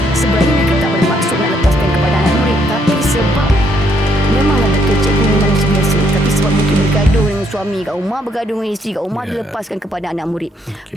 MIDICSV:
0, 0, Header, 1, 9, 480
1, 0, Start_track
1, 0, Tempo, 619835
1, 1270, Time_signature, 3, 2, 24, 8
1, 8154, End_track
2, 0, Start_track
2, 0, Title_t, "Analog synth pad"
2, 0, Program_c, 0, 89
2, 0, Note_on_c, 0, 69, 82
2, 0, Note_on_c, 0, 76, 80
2, 0, Note_on_c, 0, 84, 81
2, 1236, Note_off_c, 0, 84, 0
2, 1239, Note_off_c, 0, 76, 0
2, 1246, Note_off_c, 0, 69, 0
2, 1260, Note_on_c, 0, 65, 79
2, 1260, Note_on_c, 0, 84, 90
2, 1261, Note_on_c, 0, 74, 73
2, 2690, Note_off_c, 0, 65, 0
2, 2690, Note_off_c, 0, 74, 0
2, 2690, Note_off_c, 0, 84, 0
2, 2699, Note_on_c, 0, 79, 84
2, 2701, Note_on_c, 0, 70, 71
2, 2704, Note_on_c, 0, 62, 75
2, 5531, Note_off_c, 0, 79, 0
2, 5533, Note_off_c, 0, 70, 0
2, 5534, Note_off_c, 0, 62, 0
2, 8154, End_track
3, 0, Start_track
3, 0, Title_t, "Felt piano"
3, 0, Program_c, 1, 0
3, 0, Note_on_c, 1, 74, 101
3, 311, Note_off_c, 1, 74, 0
3, 317, Note_on_c, 1, 72, 84
3, 551, Note_on_c, 1, 74, 78
3, 554, Note_off_c, 1, 72, 0
3, 790, Note_off_c, 1, 74, 0
3, 800, Note_on_c, 1, 76, 86
3, 1273, Note_on_c, 1, 74, 104
3, 1274, Note_off_c, 1, 76, 0
3, 1511, Note_off_c, 1, 74, 0
3, 1512, Note_on_c, 1, 72, 78
3, 1750, Note_on_c, 1, 76, 93
3, 1751, Note_off_c, 1, 72, 0
3, 2229, Note_off_c, 1, 76, 0
3, 2234, Note_on_c, 1, 74, 81
3, 2471, Note_on_c, 1, 72, 81
3, 2472, Note_off_c, 1, 74, 0
3, 2710, Note_off_c, 1, 72, 0
3, 2710, Note_on_c, 1, 67, 88
3, 5568, Note_off_c, 1, 67, 0
3, 8154, End_track
4, 0, Start_track
4, 0, Title_t, "Cello"
4, 0, Program_c, 2, 42
4, 88, Note_on_c, 2, 64, 115
4, 797, Note_on_c, 2, 65, 115
4, 808, Note_off_c, 2, 64, 0
4, 1031, Note_on_c, 2, 64, 100
4, 1043, Note_off_c, 2, 65, 0
4, 1276, Note_on_c, 2, 65, 99
4, 1287, Note_off_c, 2, 64, 0
4, 2232, Note_off_c, 2, 65, 0
4, 2706, Note_on_c, 2, 67, 95
4, 5535, Note_off_c, 2, 67, 0
4, 8154, End_track
5, 0, Start_track
5, 0, Title_t, "Distorted electric guitar"
5, 0, Program_c, 3, 30
5, 62, Note_on_c, 3, 48, 84
5, 68, Note_on_c, 3, 52, 89
5, 74, Note_on_c, 3, 57, 81
5, 81, Note_on_c, 3, 64, 99
5, 173, Note_off_c, 3, 64, 0
5, 182, Note_on_c, 3, 64, 87
5, 188, Note_off_c, 3, 57, 0
5, 191, Note_off_c, 3, 52, 0
5, 191, Note_on_c, 3, 57, 73
5, 200, Note_on_c, 3, 52, 66
5, 290, Note_off_c, 3, 48, 0
5, 299, Note_off_c, 3, 52, 0
5, 299, Note_on_c, 3, 48, 94
5, 308, Note_on_c, 3, 52, 102
5, 309, Note_off_c, 3, 64, 0
5, 310, Note_off_c, 3, 57, 0
5, 313, Note_on_c, 3, 57, 94
5, 319, Note_on_c, 3, 64, 120
5, 653, Note_off_c, 3, 64, 0
5, 662, Note_off_c, 3, 57, 0
5, 662, Note_on_c, 3, 64, 78
5, 668, Note_off_c, 3, 52, 0
5, 671, Note_on_c, 3, 57, 69
5, 678, Note_on_c, 3, 52, 64
5, 772, Note_off_c, 3, 48, 0
5, 779, Note_off_c, 3, 52, 0
5, 781, Note_on_c, 3, 48, 83
5, 788, Note_off_c, 3, 57, 0
5, 788, Note_on_c, 3, 52, 85
5, 790, Note_off_c, 3, 64, 0
5, 797, Note_on_c, 3, 57, 78
5, 800, Note_on_c, 3, 64, 90
5, 894, Note_off_c, 3, 64, 0
5, 902, Note_off_c, 3, 57, 0
5, 903, Note_on_c, 3, 64, 93
5, 911, Note_off_c, 3, 52, 0
5, 912, Note_on_c, 3, 57, 78
5, 921, Note_on_c, 3, 52, 70
5, 1007, Note_off_c, 3, 48, 0
5, 1016, Note_on_c, 3, 48, 75
5, 1017, Note_off_c, 3, 52, 0
5, 1022, Note_off_c, 3, 57, 0
5, 1027, Note_off_c, 3, 64, 0
5, 1027, Note_on_c, 3, 52, 91
5, 1031, Note_on_c, 3, 57, 94
5, 1036, Note_on_c, 3, 64, 97
5, 1134, Note_off_c, 3, 64, 0
5, 1143, Note_on_c, 3, 64, 82
5, 1146, Note_off_c, 3, 57, 0
5, 1153, Note_off_c, 3, 52, 0
5, 1155, Note_on_c, 3, 57, 68
5, 1163, Note_on_c, 3, 52, 57
5, 1249, Note_off_c, 3, 48, 0
5, 1252, Note_off_c, 3, 64, 0
5, 1257, Note_on_c, 3, 50, 81
5, 1258, Note_off_c, 3, 57, 0
5, 1261, Note_off_c, 3, 52, 0
5, 1264, Note_on_c, 3, 53, 94
5, 1271, Note_on_c, 3, 57, 94
5, 1276, Note_on_c, 3, 62, 112
5, 1490, Note_off_c, 3, 50, 0
5, 1499, Note_on_c, 3, 50, 83
5, 1500, Note_off_c, 3, 53, 0
5, 1503, Note_off_c, 3, 57, 0
5, 1509, Note_on_c, 3, 53, 93
5, 1510, Note_off_c, 3, 62, 0
5, 1512, Note_on_c, 3, 57, 87
5, 1519, Note_on_c, 3, 62, 90
5, 1607, Note_off_c, 3, 62, 0
5, 1616, Note_on_c, 3, 62, 81
5, 1617, Note_off_c, 3, 57, 0
5, 1627, Note_on_c, 3, 57, 61
5, 1628, Note_off_c, 3, 53, 0
5, 1637, Note_on_c, 3, 53, 68
5, 1724, Note_off_c, 3, 50, 0
5, 1733, Note_on_c, 3, 50, 90
5, 1734, Note_off_c, 3, 53, 0
5, 1741, Note_off_c, 3, 57, 0
5, 1743, Note_on_c, 3, 53, 97
5, 1745, Note_off_c, 3, 62, 0
5, 1750, Note_on_c, 3, 57, 93
5, 1755, Note_on_c, 3, 62, 111
5, 2087, Note_off_c, 3, 62, 0
5, 2096, Note_on_c, 3, 62, 73
5, 2099, Note_off_c, 3, 57, 0
5, 2108, Note_off_c, 3, 53, 0
5, 2109, Note_on_c, 3, 57, 68
5, 2118, Note_on_c, 3, 53, 59
5, 2210, Note_off_c, 3, 50, 0
5, 2219, Note_on_c, 3, 50, 77
5, 2220, Note_off_c, 3, 53, 0
5, 2225, Note_off_c, 3, 57, 0
5, 2230, Note_on_c, 3, 53, 78
5, 2231, Note_off_c, 3, 62, 0
5, 2234, Note_on_c, 3, 57, 84
5, 2241, Note_on_c, 3, 62, 82
5, 2326, Note_off_c, 3, 62, 0
5, 2335, Note_on_c, 3, 62, 78
5, 2338, Note_off_c, 3, 57, 0
5, 2346, Note_off_c, 3, 53, 0
5, 2347, Note_on_c, 3, 57, 78
5, 2355, Note_on_c, 3, 53, 67
5, 2448, Note_off_c, 3, 50, 0
5, 2456, Note_off_c, 3, 53, 0
5, 2458, Note_on_c, 3, 50, 89
5, 2461, Note_off_c, 3, 57, 0
5, 2465, Note_on_c, 3, 53, 79
5, 2466, Note_off_c, 3, 62, 0
5, 2470, Note_on_c, 3, 57, 82
5, 2475, Note_on_c, 3, 62, 89
5, 2569, Note_off_c, 3, 62, 0
5, 2578, Note_on_c, 3, 62, 82
5, 2579, Note_off_c, 3, 57, 0
5, 2588, Note_off_c, 3, 53, 0
5, 2588, Note_on_c, 3, 57, 64
5, 2597, Note_on_c, 3, 53, 66
5, 2689, Note_off_c, 3, 50, 0
5, 2689, Note_off_c, 3, 62, 0
5, 2694, Note_off_c, 3, 57, 0
5, 2695, Note_on_c, 3, 43, 85
5, 2699, Note_off_c, 3, 53, 0
5, 2714, Note_on_c, 3, 50, 96
5, 2728, Note_on_c, 3, 55, 104
5, 5560, Note_off_c, 3, 43, 0
5, 5570, Note_off_c, 3, 50, 0
5, 5577, Note_off_c, 3, 55, 0
5, 8154, End_track
6, 0, Start_track
6, 0, Title_t, "Distorted electric guitar"
6, 0, Program_c, 4, 30
6, 0, Note_on_c, 4, 48, 103
6, 0, Note_on_c, 4, 52, 114
6, 0, Note_on_c, 4, 57, 111
6, 0, Note_on_c, 4, 64, 110
6, 301, Note_off_c, 4, 48, 0
6, 308, Note_off_c, 4, 52, 0
6, 321, Note_off_c, 4, 64, 0
6, 322, Note_off_c, 4, 57, 0
6, 551, Note_on_c, 4, 48, 76
6, 556, Note_on_c, 4, 52, 87
6, 567, Note_on_c, 4, 57, 89
6, 571, Note_on_c, 4, 64, 81
6, 666, Note_off_c, 4, 64, 0
6, 668, Note_off_c, 4, 57, 0
6, 670, Note_off_c, 4, 52, 0
6, 910, Note_off_c, 4, 48, 0
6, 1990, Note_on_c, 4, 50, 76
6, 1997, Note_on_c, 4, 53, 81
6, 2004, Note_on_c, 4, 57, 82
6, 2011, Note_on_c, 4, 62, 90
6, 2100, Note_off_c, 4, 62, 0
6, 2106, Note_off_c, 4, 57, 0
6, 2107, Note_off_c, 4, 53, 0
6, 2349, Note_off_c, 4, 50, 0
6, 2720, Note_on_c, 4, 58, 91
6, 2723, Note_on_c, 4, 62, 99
6, 2729, Note_on_c, 4, 67, 99
6, 5573, Note_off_c, 4, 58, 0
6, 5574, Note_off_c, 4, 62, 0
6, 5577, Note_off_c, 4, 67, 0
6, 8154, End_track
7, 0, Start_track
7, 0, Title_t, "Fingered electric bass"
7, 0, Program_c, 5, 33
7, 0, Note_on_c, 5, 36, 88
7, 612, Note_off_c, 5, 36, 0
7, 1271, Note_on_c, 5, 38, 87
7, 2049, Note_off_c, 5, 38, 0
7, 2356, Note_on_c, 5, 36, 89
7, 2461, Note_off_c, 5, 36, 0
7, 2478, Note_on_c, 5, 33, 85
7, 2582, Note_off_c, 5, 33, 0
7, 2598, Note_on_c, 5, 31, 87
7, 2702, Note_off_c, 5, 31, 0
7, 2709, Note_on_c, 5, 31, 94
7, 5537, Note_off_c, 5, 31, 0
7, 8154, End_track
8, 0, Start_track
8, 0, Title_t, "Muted distorted electric guitar strokes"
8, 675, Note_on_c, 9, 29, 55
8, 753, Note_off_c, 9, 29, 0
8, 1151, Note_on_c, 9, 29, 51
8, 1228, Note_off_c, 9, 29, 0
8, 2109, Note_on_c, 9, 29, 58
8, 2187, Note_off_c, 9, 29, 0
8, 2587, Note_on_c, 9, 29, 54
8, 2665, Note_off_c, 9, 29, 0
8, 8154, End_track
9, 0, Start_track
9, 0, Title_t, "Drums"
9, 315, Note_on_c, 9, 38, 87
9, 315, Note_on_c, 9, 42, 84
9, 392, Note_off_c, 9, 38, 0
9, 392, Note_off_c, 9, 42, 0
9, 789, Note_on_c, 9, 38, 96
9, 789, Note_on_c, 9, 42, 86
9, 866, Note_off_c, 9, 38, 0
9, 866, Note_off_c, 9, 42, 0
9, 1266, Note_on_c, 9, 42, 75
9, 1271, Note_on_c, 9, 36, 123
9, 1343, Note_off_c, 9, 42, 0
9, 1348, Note_off_c, 9, 36, 0
9, 1750, Note_on_c, 9, 38, 88
9, 1750, Note_on_c, 9, 42, 76
9, 1827, Note_off_c, 9, 38, 0
9, 1827, Note_off_c, 9, 42, 0
9, 2226, Note_on_c, 9, 38, 98
9, 2226, Note_on_c, 9, 42, 87
9, 2303, Note_off_c, 9, 38, 0
9, 2303, Note_off_c, 9, 42, 0
9, 2708, Note_on_c, 9, 49, 92
9, 2709, Note_on_c, 9, 36, 101
9, 2786, Note_off_c, 9, 49, 0
9, 2787, Note_off_c, 9, 36, 0
9, 2954, Note_on_c, 9, 57, 52
9, 3016, Note_on_c, 9, 51, 57
9, 3031, Note_off_c, 9, 57, 0
9, 3083, Note_on_c, 9, 57, 56
9, 3093, Note_off_c, 9, 51, 0
9, 3147, Note_on_c, 9, 51, 59
9, 3160, Note_off_c, 9, 57, 0
9, 3214, Note_on_c, 9, 57, 54
9, 3225, Note_off_c, 9, 51, 0
9, 3284, Note_on_c, 9, 51, 53
9, 3291, Note_off_c, 9, 57, 0
9, 3348, Note_on_c, 9, 57, 56
9, 3361, Note_off_c, 9, 51, 0
9, 3410, Note_on_c, 9, 51, 56
9, 3426, Note_off_c, 9, 57, 0
9, 3474, Note_on_c, 9, 57, 59
9, 3488, Note_off_c, 9, 51, 0
9, 3543, Note_on_c, 9, 51, 63
9, 3552, Note_off_c, 9, 57, 0
9, 3603, Note_on_c, 9, 57, 66
9, 3620, Note_off_c, 9, 51, 0
9, 3670, Note_on_c, 9, 51, 70
9, 3680, Note_off_c, 9, 57, 0
9, 3736, Note_on_c, 9, 57, 70
9, 3748, Note_off_c, 9, 51, 0
9, 3802, Note_on_c, 9, 51, 69
9, 3813, Note_off_c, 9, 57, 0
9, 3867, Note_on_c, 9, 57, 68
9, 3879, Note_off_c, 9, 51, 0
9, 3925, Note_on_c, 9, 51, 74
9, 3945, Note_off_c, 9, 57, 0
9, 3993, Note_on_c, 9, 57, 76
9, 4002, Note_off_c, 9, 51, 0
9, 4057, Note_on_c, 9, 51, 69
9, 4070, Note_off_c, 9, 57, 0
9, 4122, Note_on_c, 9, 57, 71
9, 4134, Note_off_c, 9, 51, 0
9, 4185, Note_on_c, 9, 51, 81
9, 4199, Note_off_c, 9, 57, 0
9, 4250, Note_on_c, 9, 57, 70
9, 4262, Note_off_c, 9, 51, 0
9, 4325, Note_on_c, 9, 51, 84
9, 4327, Note_off_c, 9, 57, 0
9, 4384, Note_on_c, 9, 57, 78
9, 4402, Note_off_c, 9, 51, 0
9, 4451, Note_on_c, 9, 51, 89
9, 4462, Note_off_c, 9, 57, 0
9, 4514, Note_on_c, 9, 57, 88
9, 4529, Note_off_c, 9, 51, 0
9, 4581, Note_on_c, 9, 51, 92
9, 4591, Note_off_c, 9, 57, 0
9, 4649, Note_on_c, 9, 57, 91
9, 4658, Note_off_c, 9, 51, 0
9, 4715, Note_on_c, 9, 51, 90
9, 4726, Note_off_c, 9, 57, 0
9, 4780, Note_on_c, 9, 57, 82
9, 4792, Note_off_c, 9, 51, 0
9, 4843, Note_on_c, 9, 51, 90
9, 4857, Note_off_c, 9, 57, 0
9, 4909, Note_on_c, 9, 57, 86
9, 4920, Note_off_c, 9, 51, 0
9, 4973, Note_on_c, 9, 51, 96
9, 4987, Note_off_c, 9, 57, 0
9, 5034, Note_on_c, 9, 57, 102
9, 5051, Note_off_c, 9, 51, 0
9, 5105, Note_on_c, 9, 51, 108
9, 5112, Note_off_c, 9, 57, 0
9, 5167, Note_on_c, 9, 57, 97
9, 5182, Note_off_c, 9, 51, 0
9, 5234, Note_on_c, 9, 51, 94
9, 5244, Note_off_c, 9, 57, 0
9, 5311, Note_off_c, 9, 51, 0
9, 5468, Note_on_c, 9, 49, 111
9, 5470, Note_on_c, 9, 36, 124
9, 5545, Note_off_c, 9, 49, 0
9, 5548, Note_off_c, 9, 36, 0
9, 8154, End_track
0, 0, End_of_file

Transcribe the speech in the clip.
Sebenarnya mereka tak bermaksud Nak lepaskan kepada anak murid Tapi sebab Memanglah betul cikgu ni manusia biasa Tapi sebab mungkin bergaduh dengan suami kat rumah Bergaduh dengan isteri kat rumah Ya. Dia lepaskan kepada anak murid Okey.